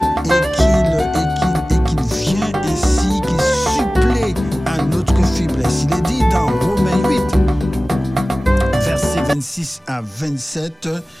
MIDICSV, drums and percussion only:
0, 0, Header, 1, 4, 480
1, 0, Start_track
1, 0, Key_signature, 1, "major"
1, 0, Tempo, 562852
1, 13, Time_signature, 4, 2, 24, 8
1, 7957, End_track
2, 0, Start_track
2, 0, Title_t, "Pandeiro"
2, 21, Note_on_c, 9, 54, 66
2, 107, Note_off_c, 9, 54, 0
2, 145, Note_on_c, 9, 54, 33
2, 231, Note_off_c, 9, 54, 0
2, 251, Note_on_c, 9, 54, 55
2, 337, Note_off_c, 9, 54, 0
2, 362, Note_on_c, 9, 54, 66
2, 447, Note_off_c, 9, 54, 0
2, 500, Note_on_c, 9, 54, 83
2, 585, Note_off_c, 9, 54, 0
2, 629, Note_on_c, 9, 54, 33
2, 714, Note_off_c, 9, 54, 0
2, 734, Note_on_c, 9, 54, 56
2, 819, Note_off_c, 9, 54, 0
2, 842, Note_on_c, 9, 54, 59
2, 927, Note_off_c, 9, 54, 0
2, 983, Note_on_c, 9, 54, 71
2, 1068, Note_off_c, 9, 54, 0
2, 1106, Note_on_c, 9, 54, 32
2, 1192, Note_off_c, 9, 54, 0
2, 1211, Note_on_c, 9, 54, 63
2, 1297, Note_off_c, 9, 54, 0
2, 1322, Note_on_c, 9, 54, 62
2, 1407, Note_off_c, 9, 54, 0
2, 1455, Note_on_c, 9, 54, 74
2, 1541, Note_off_c, 9, 54, 0
2, 1582, Note_on_c, 9, 54, 29
2, 1668, Note_off_c, 9, 54, 0
2, 1686, Note_on_c, 9, 54, 47
2, 1771, Note_off_c, 9, 54, 0
2, 1800, Note_on_c, 9, 54, 70
2, 1885, Note_off_c, 9, 54, 0
2, 1934, Note_on_c, 9, 54, 74
2, 2019, Note_off_c, 9, 54, 0
2, 2064, Note_on_c, 9, 54, 32
2, 2149, Note_off_c, 9, 54, 0
2, 2166, Note_on_c, 9, 54, 58
2, 2252, Note_off_c, 9, 54, 0
2, 2280, Note_on_c, 9, 54, 67
2, 2365, Note_off_c, 9, 54, 0
2, 2415, Note_on_c, 9, 54, 80
2, 2500, Note_off_c, 9, 54, 0
2, 2541, Note_on_c, 9, 54, 31
2, 2626, Note_off_c, 9, 54, 0
2, 2646, Note_on_c, 9, 54, 55
2, 2731, Note_off_c, 9, 54, 0
2, 2756, Note_on_c, 9, 54, 58
2, 2842, Note_off_c, 9, 54, 0
2, 2889, Note_on_c, 9, 54, 77
2, 2974, Note_off_c, 9, 54, 0
2, 3020, Note_on_c, 9, 54, 33
2, 3105, Note_off_c, 9, 54, 0
2, 3122, Note_on_c, 9, 54, 58
2, 3207, Note_off_c, 9, 54, 0
2, 3233, Note_on_c, 9, 54, 64
2, 3318, Note_off_c, 9, 54, 0
2, 3371, Note_on_c, 9, 54, 80
2, 3456, Note_off_c, 9, 54, 0
2, 3496, Note_on_c, 9, 54, 29
2, 3582, Note_off_c, 9, 54, 0
2, 3605, Note_on_c, 9, 54, 51
2, 3690, Note_off_c, 9, 54, 0
2, 3718, Note_on_c, 9, 54, 68
2, 3803, Note_off_c, 9, 54, 0
2, 3851, Note_on_c, 9, 54, 67
2, 3937, Note_off_c, 9, 54, 0
2, 3978, Note_on_c, 9, 54, 31
2, 4063, Note_off_c, 9, 54, 0
2, 4084, Note_on_c, 9, 54, 54
2, 4170, Note_off_c, 9, 54, 0
2, 4197, Note_on_c, 9, 54, 65
2, 4282, Note_off_c, 9, 54, 0
2, 4334, Note_on_c, 9, 54, 80
2, 4419, Note_off_c, 9, 54, 0
2, 4461, Note_on_c, 9, 54, 31
2, 4547, Note_off_c, 9, 54, 0
2, 4566, Note_on_c, 9, 54, 54
2, 4651, Note_off_c, 9, 54, 0
2, 4681, Note_on_c, 9, 54, 65
2, 4767, Note_off_c, 9, 54, 0
2, 4813, Note_on_c, 9, 54, 73
2, 4899, Note_off_c, 9, 54, 0
2, 4941, Note_on_c, 9, 54, 32
2, 5026, Note_off_c, 9, 54, 0
2, 5047, Note_on_c, 9, 54, 61
2, 5133, Note_off_c, 9, 54, 0
2, 5158, Note_on_c, 9, 54, 65
2, 5244, Note_off_c, 9, 54, 0
2, 5289, Note_on_c, 9, 54, 71
2, 5374, Note_off_c, 9, 54, 0
2, 5420, Note_on_c, 9, 54, 31
2, 5506, Note_off_c, 9, 54, 0
2, 5526, Note_on_c, 9, 54, 49
2, 5611, Note_off_c, 9, 54, 0
2, 5638, Note_on_c, 9, 54, 72
2, 5723, Note_off_c, 9, 54, 0
2, 5773, Note_on_c, 9, 54, 72
2, 5859, Note_off_c, 9, 54, 0
2, 5904, Note_on_c, 9, 54, 33
2, 5989, Note_off_c, 9, 54, 0
2, 6005, Note_on_c, 9, 54, 57
2, 6090, Note_off_c, 9, 54, 0
2, 6119, Note_on_c, 9, 54, 65
2, 6204, Note_off_c, 9, 54, 0
2, 6252, Note_on_c, 9, 54, 79
2, 6337, Note_off_c, 9, 54, 0
2, 6381, Note_on_c, 9, 54, 34
2, 6466, Note_off_c, 9, 54, 0
2, 6486, Note_on_c, 9, 54, 54
2, 6572, Note_off_c, 9, 54, 0
2, 6594, Note_on_c, 9, 54, 56
2, 6679, Note_off_c, 9, 54, 0
2, 6734, Note_on_c, 9, 54, 80
2, 6819, Note_off_c, 9, 54, 0
2, 6860, Note_on_c, 9, 54, 33
2, 6946, Note_off_c, 9, 54, 0
2, 6964, Note_on_c, 9, 54, 62
2, 7049, Note_off_c, 9, 54, 0
2, 7078, Note_on_c, 9, 54, 62
2, 7164, Note_off_c, 9, 54, 0
2, 7214, Note_on_c, 9, 54, 72
2, 7299, Note_off_c, 9, 54, 0
2, 7342, Note_on_c, 9, 54, 32
2, 7427, Note_off_c, 9, 54, 0
2, 7447, Note_on_c, 9, 54, 45
2, 7533, Note_off_c, 9, 54, 0
2, 7558, Note_on_c, 9, 54, 70
2, 7643, Note_off_c, 9, 54, 0
2, 7695, Note_on_c, 9, 54, 74
2, 7781, Note_off_c, 9, 54, 0
2, 7823, Note_on_c, 9, 54, 35
2, 7909, Note_off_c, 9, 54, 0
2, 7927, Note_on_c, 9, 54, 54
2, 7957, Note_off_c, 9, 54, 0
2, 7957, End_track
3, 0, Start_track
3, 0, Title_t, "Tamborim"
3, 145, Note_on_c, 9, 60, 82
3, 231, Note_off_c, 9, 60, 0
3, 251, Note_on_c, 9, 60, 74
3, 337, Note_off_c, 9, 60, 0
3, 500, Note_on_c, 9, 60, 80
3, 585, Note_off_c, 9, 60, 0
3, 629, Note_on_c, 9, 60, 78
3, 714, Note_off_c, 9, 60, 0
3, 983, Note_on_c, 9, 60, 72
3, 1068, Note_off_c, 9, 60, 0
3, 1211, Note_on_c, 9, 60, 92
3, 1297, Note_off_c, 9, 60, 0
3, 1322, Note_on_c, 9, 60, 66
3, 1407, Note_off_c, 9, 60, 0
3, 1582, Note_on_c, 9, 60, 76
3, 1668, Note_off_c, 9, 60, 0
3, 1686, Note_on_c, 9, 60, 63
3, 1771, Note_off_c, 9, 60, 0
3, 2064, Note_on_c, 9, 60, 76
3, 2149, Note_off_c, 9, 60, 0
3, 2166, Note_on_c, 9, 60, 69
3, 2252, Note_off_c, 9, 60, 0
3, 2415, Note_on_c, 9, 60, 87
3, 2500, Note_off_c, 9, 60, 0
3, 2541, Note_on_c, 9, 60, 77
3, 2626, Note_off_c, 9, 60, 0
3, 2889, Note_on_c, 9, 60, 74
3, 2974, Note_off_c, 9, 60, 0
3, 3122, Note_on_c, 9, 60, 84
3, 3207, Note_off_c, 9, 60, 0
3, 3233, Note_on_c, 9, 60, 70
3, 3318, Note_off_c, 9, 60, 0
3, 3496, Note_on_c, 9, 60, 77
3, 3582, Note_off_c, 9, 60, 0
3, 3605, Note_on_c, 9, 60, 71
3, 3690, Note_off_c, 9, 60, 0
3, 3978, Note_on_c, 9, 60, 81
3, 4063, Note_off_c, 9, 60, 0
3, 4084, Note_on_c, 9, 60, 76
3, 4170, Note_off_c, 9, 60, 0
3, 4334, Note_on_c, 9, 60, 80
3, 4419, Note_off_c, 9, 60, 0
3, 4461, Note_on_c, 9, 60, 76
3, 4547, Note_off_c, 9, 60, 0
3, 4813, Note_on_c, 9, 60, 74
3, 4899, Note_off_c, 9, 60, 0
3, 5047, Note_on_c, 9, 60, 90
3, 5133, Note_off_c, 9, 60, 0
3, 5158, Note_on_c, 9, 60, 74
3, 5244, Note_off_c, 9, 60, 0
3, 5420, Note_on_c, 9, 60, 74
3, 5506, Note_off_c, 9, 60, 0
3, 5526, Note_on_c, 9, 60, 66
3, 5611, Note_off_c, 9, 60, 0
3, 5904, Note_on_c, 9, 60, 74
3, 5989, Note_off_c, 9, 60, 0
3, 6005, Note_on_c, 9, 60, 73
3, 6090, Note_off_c, 9, 60, 0
3, 6252, Note_on_c, 9, 60, 78
3, 6337, Note_off_c, 9, 60, 0
3, 6381, Note_on_c, 9, 60, 70
3, 6466, Note_off_c, 9, 60, 0
3, 6734, Note_on_c, 9, 60, 78
3, 6819, Note_off_c, 9, 60, 0
3, 6964, Note_on_c, 9, 60, 92
3, 7049, Note_off_c, 9, 60, 0
3, 7078, Note_on_c, 9, 60, 82
3, 7164, Note_off_c, 9, 60, 0
3, 7342, Note_on_c, 9, 60, 74
3, 7427, Note_off_c, 9, 60, 0
3, 7447, Note_on_c, 9, 60, 77
3, 7533, Note_off_c, 9, 60, 0
3, 7823, Note_on_c, 9, 60, 79
3, 7909, Note_off_c, 9, 60, 0
3, 7927, Note_on_c, 9, 60, 71
3, 7957, Note_off_c, 9, 60, 0
3, 7957, End_track
4, 0, Start_track
4, 0, Title_t, "Drums"
4, 21, Note_on_c, 9, 82, 72
4, 21, Note_on_c, 9, 87, 48
4, 107, Note_off_c, 9, 82, 0
4, 107, Note_off_c, 9, 87, 0
4, 145, Note_on_c, 9, 82, 35
4, 231, Note_off_c, 9, 82, 0
4, 251, Note_on_c, 9, 82, 66
4, 337, Note_off_c, 9, 82, 0
4, 362, Note_on_c, 9, 82, 86
4, 362, Note_on_c, 9, 87, 31
4, 447, Note_off_c, 9, 82, 0
4, 447, Note_off_c, 9, 87, 0
4, 500, Note_on_c, 9, 82, 89
4, 500, Note_on_c, 9, 87, 106
4, 585, Note_off_c, 9, 82, 0
4, 585, Note_off_c, 9, 87, 0
4, 629, Note_on_c, 9, 82, 31
4, 714, Note_off_c, 9, 82, 0
4, 842, Note_on_c, 9, 82, 66
4, 927, Note_off_c, 9, 82, 0
4, 983, Note_on_c, 9, 82, 70
4, 983, Note_on_c, 9, 87, 53
4, 1068, Note_off_c, 9, 82, 0
4, 1068, Note_off_c, 9, 87, 0
4, 1106, Note_on_c, 9, 82, 29
4, 1192, Note_off_c, 9, 82, 0
4, 1211, Note_on_c, 9, 87, 36
4, 1297, Note_off_c, 9, 87, 0
4, 1322, Note_on_c, 9, 82, 79
4, 1322, Note_on_c, 9, 87, 29
4, 1407, Note_off_c, 9, 82, 0
4, 1407, Note_off_c, 9, 87, 0
4, 1455, Note_on_c, 9, 82, 82
4, 1455, Note_on_c, 9, 87, 94
4, 1541, Note_off_c, 9, 82, 0
4, 1541, Note_off_c, 9, 87, 0
4, 1582, Note_on_c, 9, 82, 30
4, 1668, Note_off_c, 9, 82, 0
4, 1686, Note_on_c, 9, 82, 52
4, 1686, Note_on_c, 9, 87, 25
4, 1771, Note_off_c, 9, 82, 0
4, 1771, Note_off_c, 9, 87, 0
4, 1800, Note_on_c, 9, 82, 83
4, 1800, Note_on_c, 9, 87, 33
4, 1885, Note_off_c, 9, 82, 0
4, 1885, Note_off_c, 9, 87, 0
4, 1934, Note_on_c, 9, 82, 69
4, 1934, Note_on_c, 9, 87, 46
4, 2019, Note_off_c, 9, 82, 0
4, 2019, Note_off_c, 9, 87, 0
4, 2064, Note_on_c, 9, 82, 32
4, 2149, Note_off_c, 9, 82, 0
4, 2280, Note_on_c, 9, 82, 76
4, 2280, Note_on_c, 9, 87, 32
4, 2365, Note_off_c, 9, 82, 0
4, 2365, Note_off_c, 9, 87, 0
4, 2415, Note_on_c, 9, 82, 84
4, 2415, Note_on_c, 9, 87, 102
4, 2500, Note_off_c, 9, 82, 0
4, 2500, Note_off_c, 9, 87, 0
4, 2541, Note_on_c, 9, 82, 35
4, 2626, Note_off_c, 9, 82, 0
4, 2646, Note_on_c, 9, 82, 60
4, 2731, Note_off_c, 9, 82, 0
4, 2756, Note_on_c, 9, 82, 64
4, 2842, Note_off_c, 9, 82, 0
4, 2889, Note_on_c, 9, 82, 67
4, 2889, Note_on_c, 9, 87, 57
4, 2974, Note_off_c, 9, 82, 0
4, 2974, Note_off_c, 9, 87, 0
4, 3020, Note_on_c, 9, 82, 30
4, 3105, Note_off_c, 9, 82, 0
4, 3122, Note_on_c, 9, 87, 34
4, 3207, Note_off_c, 9, 87, 0
4, 3233, Note_on_c, 9, 82, 67
4, 3233, Note_on_c, 9, 87, 30
4, 3318, Note_off_c, 9, 82, 0
4, 3318, Note_off_c, 9, 87, 0
4, 3371, Note_on_c, 9, 82, 74
4, 3371, Note_on_c, 9, 87, 101
4, 3456, Note_off_c, 9, 82, 0
4, 3456, Note_off_c, 9, 87, 0
4, 3496, Note_on_c, 9, 82, 33
4, 3582, Note_off_c, 9, 82, 0
4, 3718, Note_on_c, 9, 82, 78
4, 3718, Note_on_c, 9, 87, 33
4, 3803, Note_off_c, 9, 82, 0
4, 3803, Note_off_c, 9, 87, 0
4, 3851, Note_on_c, 9, 82, 76
4, 3851, Note_on_c, 9, 87, 49
4, 3937, Note_off_c, 9, 82, 0
4, 3937, Note_off_c, 9, 87, 0
4, 3978, Note_on_c, 9, 82, 30
4, 4063, Note_off_c, 9, 82, 0
4, 4197, Note_on_c, 9, 82, 74
4, 4197, Note_on_c, 9, 87, 31
4, 4282, Note_off_c, 9, 82, 0
4, 4282, Note_off_c, 9, 87, 0
4, 4334, Note_on_c, 9, 82, 83
4, 4334, Note_on_c, 9, 87, 109
4, 4419, Note_off_c, 9, 82, 0
4, 4419, Note_off_c, 9, 87, 0
4, 4461, Note_on_c, 9, 82, 34
4, 4547, Note_off_c, 9, 82, 0
4, 4681, Note_on_c, 9, 82, 65
4, 4767, Note_off_c, 9, 82, 0
4, 4813, Note_on_c, 9, 82, 80
4, 4813, Note_on_c, 9, 87, 57
4, 4899, Note_off_c, 9, 82, 0
4, 4899, Note_off_c, 9, 87, 0
4, 4941, Note_on_c, 9, 82, 29
4, 5026, Note_off_c, 9, 82, 0
4, 5047, Note_on_c, 9, 82, 72
4, 5047, Note_on_c, 9, 87, 35
4, 5133, Note_off_c, 9, 82, 0
4, 5133, Note_off_c, 9, 87, 0
4, 5158, Note_on_c, 9, 82, 77
4, 5158, Note_on_c, 9, 87, 31
4, 5244, Note_off_c, 9, 82, 0
4, 5244, Note_off_c, 9, 87, 0
4, 5289, Note_on_c, 9, 82, 79
4, 5289, Note_on_c, 9, 87, 92
4, 5374, Note_off_c, 9, 82, 0
4, 5374, Note_off_c, 9, 87, 0
4, 5420, Note_on_c, 9, 82, 30
4, 5506, Note_off_c, 9, 82, 0
4, 5526, Note_on_c, 9, 87, 28
4, 5611, Note_off_c, 9, 87, 0
4, 5638, Note_on_c, 9, 82, 84
4, 5638, Note_on_c, 9, 87, 35
4, 5723, Note_off_c, 9, 82, 0
4, 5723, Note_off_c, 9, 87, 0
4, 5773, Note_on_c, 9, 82, 74
4, 5773, Note_on_c, 9, 87, 52
4, 5859, Note_off_c, 9, 82, 0
4, 5859, Note_off_c, 9, 87, 0
4, 5904, Note_on_c, 9, 82, 34
4, 5989, Note_off_c, 9, 82, 0
4, 6005, Note_on_c, 9, 82, 66
4, 6090, Note_off_c, 9, 82, 0
4, 6119, Note_on_c, 9, 82, 77
4, 6119, Note_on_c, 9, 87, 35
4, 6204, Note_off_c, 9, 82, 0
4, 6204, Note_off_c, 9, 87, 0
4, 6252, Note_on_c, 9, 82, 84
4, 6252, Note_on_c, 9, 87, 110
4, 6337, Note_off_c, 9, 82, 0
4, 6337, Note_off_c, 9, 87, 0
4, 6381, Note_on_c, 9, 82, 35
4, 6466, Note_off_c, 9, 82, 0
4, 6594, Note_on_c, 9, 82, 69
4, 6679, Note_off_c, 9, 82, 0
4, 6734, Note_on_c, 9, 82, 78
4, 6734, Note_on_c, 9, 87, 55
4, 6819, Note_off_c, 9, 82, 0
4, 6819, Note_off_c, 9, 87, 0
4, 6860, Note_on_c, 9, 82, 30
4, 6946, Note_off_c, 9, 82, 0
4, 6964, Note_on_c, 9, 82, 79
4, 6964, Note_on_c, 9, 87, 33
4, 7049, Note_off_c, 9, 82, 0
4, 7049, Note_off_c, 9, 87, 0
4, 7078, Note_on_c, 9, 82, 75
4, 7078, Note_on_c, 9, 87, 30
4, 7164, Note_off_c, 9, 82, 0
4, 7164, Note_off_c, 9, 87, 0
4, 7214, Note_on_c, 9, 82, 77
4, 7214, Note_on_c, 9, 87, 98
4, 7299, Note_off_c, 9, 82, 0
4, 7299, Note_off_c, 9, 87, 0
4, 7342, Note_on_c, 9, 82, 34
4, 7427, Note_off_c, 9, 82, 0
4, 7447, Note_on_c, 9, 82, 58
4, 7533, Note_off_c, 9, 82, 0
4, 7558, Note_on_c, 9, 82, 84
4, 7558, Note_on_c, 9, 87, 35
4, 7643, Note_off_c, 9, 82, 0
4, 7643, Note_off_c, 9, 87, 0
4, 7695, Note_on_c, 9, 82, 72
4, 7695, Note_on_c, 9, 87, 51
4, 7781, Note_off_c, 9, 82, 0
4, 7781, Note_off_c, 9, 87, 0
4, 7823, Note_on_c, 9, 82, 33
4, 7909, Note_off_c, 9, 82, 0
4, 7927, Note_on_c, 9, 82, 66
4, 7957, Note_off_c, 9, 82, 0
4, 7957, End_track
0, 0, End_of_file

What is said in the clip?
et qu'il vient ainsi qu'il supplée à notre faiblesse. Il est dit dans Romains 8 versets 26 à 27